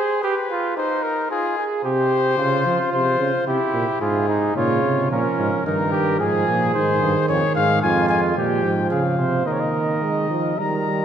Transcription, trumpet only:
0.00 0.21 C5 medium
0.22 0.75 B4 medium
0.77 1.04 C5 medium
1.03 1.30 A#4 medium
1.31 1.65 G#4 medium
1.84 2.88 C5 medium
2.93 3.46 C5 medium
3.47 4.01 G4 medium
4.01 4.56 G#4 medium
4.57 5.08 C#5 medium
5.11 5.65 A#4 medium
5.67 6.20 A#4 medium
6.20 6.74 G#4 medium
6.74 7.27 C5 medium
7.28 7.54 C#5 medium
7.55 7.81 F5 medium
7.82 8.09 G#5 medium
8.09 8.21 G#5 medium
8.36 8.90 G5 medium
8.90 9.45 F5 medium
9.45 9.54 D#5 medium
9.53 9.62 C#5 medium
9.60 10.61 D#5 medium
10.59 11.05 A#5 medium

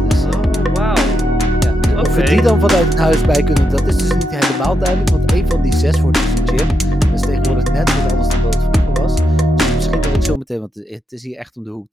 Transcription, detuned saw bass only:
0.00 0.74 F#1 loud
0.76 1.82 D#1 loud
1.84 2.25 D#1 loud
2.27 2.68 D#2 loud
2.70 3.33 D#1 loud
3.35 4.19 F#1 loud
4.65 5.28 F#1 loud
5.29 5.71 D#1 loud
5.72 6.14 D#2 medium
6.15 6.78 D#1 loud
6.80 7.65 F#1 loud
7.66 8.73 D#1 loud
8.74 9.16 D#1 loud
9.18 9.59 D#2 loud
9.61 10.24 D#1 loud
10.25 10.36 F#1 loud

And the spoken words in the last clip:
Dus, eh, Oh, wauw. Ja, dus of we die dan vanuit het huis bij kunnen, dat is dus niet helemaal duidelijk. Want een van die zes wordt dus een gym. Dat is tegenwoordig Hm. net wat anders dan dat het vroeger was. Dus eh, misschien dat ik zo meteen, want het is hier echt om de hoek,